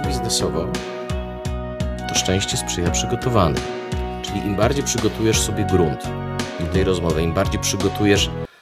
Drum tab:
HH |x-x-x-x-x-xxx-x-|x-x-x-x-x-xxx-x-|x-x-x-x-x-xxx-x-|
TB |----x-------x---|----x-------x---|----x-------x---|
SD |----o-------o---|----o-------o---|----o-------o---|
BD |o-----o-o-o-----|o-----o---o---o-|------o-o-o---o-|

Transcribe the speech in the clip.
biznesowo, to szczęście sprzyja przygotowanym. Czyli im bardziej przygotujesz sobie grunt do tej rozmowy, im bardziej przygotujesz